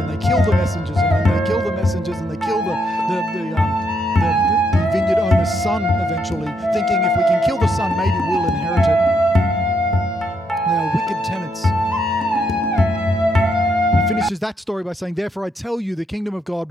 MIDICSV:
0, 0, Header, 1, 5, 480
1, 0, Start_track
1, 0, Tempo, 580833
1, 1031, Time_signature, 7, 2, 24, 8
1, 5347, Tempo, 574163
1, 11881, End_track
2, 0, Start_track
2, 0, Title_t, "Bansuri"
2, 0, Program_c, 0, 73
2, 194, Note_on_c, 0, 77, 103
2, 302, Note_on_c, 0, 75, 92
2, 314, Note_off_c, 0, 77, 0
2, 411, Note_off_c, 0, 75, 0
2, 416, Note_on_c, 0, 72, 62
2, 534, Note_off_c, 0, 72, 0
2, 791, Note_on_c, 0, 77, 110
2, 919, Note_on_c, 0, 75, 92
2, 931, Note_off_c, 0, 77, 0
2, 1035, Note_off_c, 0, 75, 0
2, 1043, Note_on_c, 0, 72, 80
2, 1726, Note_off_c, 0, 72, 0
2, 1989, Note_on_c, 0, 81, 76
2, 2028, Note_on_c, 0, 80, 82
2, 2036, Note_off_c, 0, 81, 0
2, 2241, Note_on_c, 0, 82, 91
2, 2253, Note_off_c, 0, 80, 0
2, 2274, Note_on_c, 0, 81, 99
2, 2282, Note_off_c, 0, 82, 0
2, 2717, Note_off_c, 0, 81, 0
2, 2967, Note_on_c, 0, 81, 97
2, 3204, Note_on_c, 0, 82, 86
2, 3217, Note_off_c, 0, 81, 0
2, 3439, Note_on_c, 0, 81, 87
2, 3452, Note_off_c, 0, 82, 0
2, 3478, Note_on_c, 0, 80, 95
2, 3487, Note_off_c, 0, 81, 0
2, 3910, Note_off_c, 0, 80, 0
2, 3914, Note_on_c, 0, 75, 86
2, 4005, Note_off_c, 0, 75, 0
2, 4005, Note_on_c, 0, 76, 86
2, 4391, Note_off_c, 0, 76, 0
2, 4391, Note_on_c, 0, 76, 86
2, 4499, Note_off_c, 0, 76, 0
2, 4499, Note_on_c, 0, 77, 86
2, 5108, Note_off_c, 0, 77, 0
2, 5471, Note_on_c, 0, 76, 78
2, 5585, Note_on_c, 0, 77, 86
2, 5598, Note_off_c, 0, 76, 0
2, 5928, Note_off_c, 0, 77, 0
2, 5928, Note_on_c, 0, 76, 86
2, 6190, Note_off_c, 0, 76, 0
2, 6265, Note_on_c, 0, 82, 70
2, 6309, Note_on_c, 0, 81, 94
2, 6321, Note_off_c, 0, 82, 0
2, 6550, Note_on_c, 0, 82, 90
2, 6562, Note_off_c, 0, 81, 0
2, 6791, Note_on_c, 0, 80, 90
2, 6803, Note_off_c, 0, 82, 0
2, 7275, Note_on_c, 0, 76, 86
2, 7288, Note_off_c, 0, 80, 0
2, 7755, Note_on_c, 0, 77, 84
2, 7767, Note_off_c, 0, 76, 0
2, 8476, Note_off_c, 0, 77, 0
2, 8711, Note_on_c, 0, 80, 84
2, 8948, Note_on_c, 0, 81, 102
2, 8961, Note_off_c, 0, 80, 0
2, 9431, Note_off_c, 0, 81, 0
2, 9666, Note_on_c, 0, 81, 105
2, 9903, Note_on_c, 0, 84, 90
2, 9915, Note_off_c, 0, 81, 0
2, 9944, Note_on_c, 0, 82, 98
2, 9952, Note_off_c, 0, 84, 0
2, 10146, Note_on_c, 0, 80, 98
2, 10158, Note_off_c, 0, 82, 0
2, 10620, Note_on_c, 0, 76, 96
2, 10633, Note_off_c, 0, 80, 0
2, 11106, Note_on_c, 0, 77, 103
2, 11118, Note_off_c, 0, 76, 0
2, 11824, Note_on_c, 0, 80, 87
2, 11837, Note_off_c, 0, 77, 0
2, 11881, Note_off_c, 0, 80, 0
2, 11881, End_track
3, 0, Start_track
3, 0, Title_t, "Harmonium"
3, 0, Program_c, 1, 20
3, 310, Note_on_c, 1, 77, 68
3, 645, Note_off_c, 1, 77, 0
3, 919, Note_on_c, 1, 77, 64
3, 1037, Note_on_c, 1, 75, 61
3, 1039, Note_off_c, 1, 77, 0
3, 1146, Note_off_c, 1, 75, 0
3, 2114, Note_on_c, 1, 80, 66
3, 2337, Note_off_c, 1, 80, 0
3, 2354, Note_on_c, 1, 81, 67
3, 2800, Note_off_c, 1, 81, 0
3, 3076, Note_on_c, 1, 81, 70
3, 3552, Note_on_c, 1, 80, 69
3, 3568, Note_off_c, 1, 81, 0
3, 3998, Note_off_c, 1, 80, 0
3, 4032, Note_on_c, 1, 76, 55
3, 4509, Note_on_c, 1, 77, 53
3, 4525, Note_off_c, 1, 76, 0
3, 5193, Note_off_c, 1, 77, 0
3, 5584, Note_on_c, 1, 76, 55
3, 5707, Note_on_c, 1, 77, 68
3, 5710, Note_off_c, 1, 76, 0
3, 6277, Note_off_c, 1, 77, 0
3, 6434, Note_on_c, 1, 81, 70
3, 6908, Note_on_c, 1, 80, 75
3, 6929, Note_off_c, 1, 81, 0
3, 7389, Note_on_c, 1, 76, 56
3, 7407, Note_off_c, 1, 80, 0
3, 7880, Note_on_c, 1, 77, 55
3, 7888, Note_off_c, 1, 76, 0
3, 8565, Note_off_c, 1, 77, 0
3, 8835, Note_on_c, 1, 80, 59
3, 9075, Note_on_c, 1, 81, 70
3, 9083, Note_off_c, 1, 80, 0
3, 9521, Note_off_c, 1, 81, 0
3, 9799, Note_on_c, 1, 81, 74
3, 10281, Note_on_c, 1, 80, 67
3, 10289, Note_off_c, 1, 81, 0
3, 10758, Note_on_c, 1, 76, 61
3, 10769, Note_off_c, 1, 80, 0
3, 11236, Note_on_c, 1, 77, 58
3, 11246, Note_off_c, 1, 76, 0
3, 11881, Note_off_c, 1, 77, 0
3, 11881, End_track
4, 0, Start_track
4, 0, Title_t, "Harmonium"
4, 0, Program_c, 2, 20
4, 0, Note_on_c, 2, 45, 71
4, 0, Note_on_c, 2, 52, 65
4, 1013, Note_off_c, 2, 52, 0
4, 1016, Note_off_c, 2, 45, 0
4, 1026, Note_on_c, 2, 52, 65
4, 1028, Note_on_c, 2, 45, 66
4, 11881, Note_off_c, 2, 45, 0
4, 11881, Note_off_c, 2, 52, 0
4, 11881, End_track
5, 0, Start_track
5, 0, Title_t, "Tabla"
5, 192, Note_on_c, 9, 63, 66
5, 192, Note_on_c, 9, 64, 63
5, 275, Note_off_c, 9, 63, 0
5, 275, Note_off_c, 9, 64, 0
5, 313, Note_on_c, 9, 63, 72
5, 313, Note_on_c, 9, 64, 65
5, 396, Note_off_c, 9, 63, 0
5, 396, Note_off_c, 9, 64, 0
5, 430, Note_on_c, 9, 60, 90
5, 430, Note_on_c, 9, 64, 85
5, 513, Note_off_c, 9, 60, 0
5, 513, Note_off_c, 9, 64, 0
5, 791, Note_on_c, 9, 63, 68
5, 791, Note_on_c, 9, 64, 65
5, 874, Note_off_c, 9, 63, 0
5, 874, Note_off_c, 9, 64, 0
5, 913, Note_on_c, 9, 63, 70
5, 913, Note_on_c, 9, 64, 67
5, 996, Note_off_c, 9, 63, 0
5, 996, Note_off_c, 9, 64, 0
5, 1036, Note_on_c, 9, 60, 99
5, 1036, Note_on_c, 9, 64, 92
5, 1118, Note_off_c, 9, 60, 0
5, 1118, Note_off_c, 9, 64, 0
5, 1513, Note_on_c, 9, 63, 83
5, 1513, Note_on_c, 9, 64, 73
5, 1596, Note_off_c, 9, 63, 0
5, 1596, Note_off_c, 9, 64, 0
5, 1752, Note_on_c, 9, 60, 65
5, 1834, Note_off_c, 9, 60, 0
5, 1993, Note_on_c, 9, 60, 67
5, 2075, Note_off_c, 9, 60, 0
5, 2473, Note_on_c, 9, 63, 79
5, 2555, Note_off_c, 9, 63, 0
5, 2710, Note_on_c, 9, 60, 61
5, 2792, Note_off_c, 9, 60, 0
5, 2951, Note_on_c, 9, 60, 75
5, 2951, Note_on_c, 9, 64, 64
5, 3034, Note_off_c, 9, 60, 0
5, 3034, Note_off_c, 9, 64, 0
5, 3435, Note_on_c, 9, 60, 72
5, 3435, Note_on_c, 9, 64, 68
5, 3517, Note_off_c, 9, 60, 0
5, 3517, Note_off_c, 9, 64, 0
5, 3675, Note_on_c, 9, 62, 55
5, 3758, Note_off_c, 9, 62, 0
5, 3908, Note_on_c, 9, 60, 78
5, 3908, Note_on_c, 9, 64, 70
5, 3991, Note_off_c, 9, 60, 0
5, 3991, Note_off_c, 9, 64, 0
5, 4152, Note_on_c, 9, 62, 52
5, 4235, Note_off_c, 9, 62, 0
5, 4390, Note_on_c, 9, 60, 103
5, 4390, Note_on_c, 9, 64, 92
5, 4472, Note_off_c, 9, 60, 0
5, 4472, Note_off_c, 9, 64, 0
5, 4866, Note_on_c, 9, 63, 76
5, 4866, Note_on_c, 9, 64, 67
5, 4949, Note_off_c, 9, 63, 0
5, 4949, Note_off_c, 9, 64, 0
5, 5103, Note_on_c, 9, 60, 57
5, 5186, Note_off_c, 9, 60, 0
5, 5222, Note_on_c, 9, 37, 53
5, 5305, Note_off_c, 9, 37, 0
5, 5343, Note_on_c, 9, 60, 79
5, 5427, Note_off_c, 9, 60, 0
5, 5822, Note_on_c, 9, 63, 76
5, 5906, Note_off_c, 9, 63, 0
5, 6068, Note_on_c, 9, 60, 61
5, 6152, Note_off_c, 9, 60, 0
5, 6304, Note_on_c, 9, 60, 67
5, 6304, Note_on_c, 9, 64, 67
5, 6388, Note_off_c, 9, 60, 0
5, 6388, Note_off_c, 9, 64, 0
5, 6551, Note_on_c, 9, 62, 60
5, 6635, Note_off_c, 9, 62, 0
5, 6672, Note_on_c, 9, 64, 52
5, 6755, Note_off_c, 9, 64, 0
5, 6789, Note_on_c, 9, 62, 78
5, 6873, Note_off_c, 9, 62, 0
5, 6913, Note_on_c, 9, 62, 52
5, 6996, Note_off_c, 9, 62, 0
5, 7031, Note_on_c, 9, 37, 58
5, 7114, Note_off_c, 9, 37, 0
5, 7149, Note_on_c, 9, 62, 51
5, 7232, Note_off_c, 9, 62, 0
5, 7270, Note_on_c, 9, 60, 74
5, 7270, Note_on_c, 9, 64, 67
5, 7353, Note_off_c, 9, 60, 0
5, 7353, Note_off_c, 9, 64, 0
5, 7517, Note_on_c, 9, 62, 54
5, 7600, Note_off_c, 9, 62, 0
5, 7756, Note_on_c, 9, 60, 100
5, 7756, Note_on_c, 9, 64, 92
5, 7840, Note_off_c, 9, 60, 0
5, 7840, Note_off_c, 9, 64, 0
5, 8239, Note_on_c, 9, 63, 76
5, 8239, Note_on_c, 9, 64, 74
5, 8323, Note_off_c, 9, 63, 0
5, 8323, Note_off_c, 9, 64, 0
5, 8476, Note_on_c, 9, 60, 64
5, 8560, Note_off_c, 9, 60, 0
5, 8714, Note_on_c, 9, 60, 77
5, 8797, Note_off_c, 9, 60, 0
5, 9191, Note_on_c, 9, 63, 75
5, 9275, Note_off_c, 9, 63, 0
5, 9431, Note_on_c, 9, 60, 59
5, 9515, Note_off_c, 9, 60, 0
5, 9670, Note_on_c, 9, 60, 68
5, 9670, Note_on_c, 9, 64, 74
5, 9754, Note_off_c, 9, 60, 0
5, 9754, Note_off_c, 9, 64, 0
5, 10147, Note_on_c, 9, 62, 70
5, 10231, Note_off_c, 9, 62, 0
5, 10266, Note_on_c, 9, 62, 58
5, 10349, Note_off_c, 9, 62, 0
5, 10383, Note_on_c, 9, 37, 65
5, 10467, Note_off_c, 9, 37, 0
5, 10502, Note_on_c, 9, 62, 53
5, 10586, Note_off_c, 9, 62, 0
5, 10621, Note_on_c, 9, 60, 76
5, 10621, Note_on_c, 9, 64, 72
5, 10705, Note_off_c, 9, 60, 0
5, 10705, Note_off_c, 9, 64, 0
5, 10863, Note_on_c, 9, 64, 51
5, 10947, Note_off_c, 9, 64, 0
5, 11100, Note_on_c, 9, 60, 101
5, 11100, Note_on_c, 9, 64, 89
5, 11184, Note_off_c, 9, 60, 0
5, 11184, Note_off_c, 9, 64, 0
5, 11582, Note_on_c, 9, 63, 74
5, 11582, Note_on_c, 9, 64, 69
5, 11665, Note_off_c, 9, 63, 0
5, 11665, Note_off_c, 9, 64, 0
5, 11819, Note_on_c, 9, 60, 54
5, 11881, Note_off_c, 9, 60, 0
5, 11881, End_track
0, 0, End_of_file